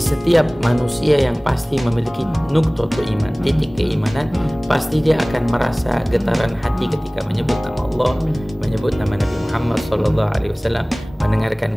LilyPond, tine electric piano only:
\new Staff \with { instrumentName = "Tine electric piano" } { \time 4/4 \key ees \dorian \tempo 4 = 105 <bes des' f' aes'>8 r8 <bes des' f' aes'>4. r4 <bes des' f' aes'>8 | <bes des' ees' ges'>8 r8 <bes des' ees' f' ges'>4. r4 <bes des' f' aes'>8~ | <bes des' f' aes'>8 r8 <bes des' f' aes'>4. r4 <c' ees' ges' aes'>8~ | <c' ees' ges' aes'>8 r8 <bes c' ees' ges' aes'>4. r4 <c' ees' ges' bes'>8 |
<des' ees' ges' bes'>4. r2 <c' ees' aes' c''>8 | }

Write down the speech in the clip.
setiap manusia yang pasti memiliki nuktotu iman, titik keimanan, pasti dia akan merasa getaran hati ketika menyebut nama Allah, menyebut nama Nabi Muhammad sallallahu alaihi wasallam, mendengarkan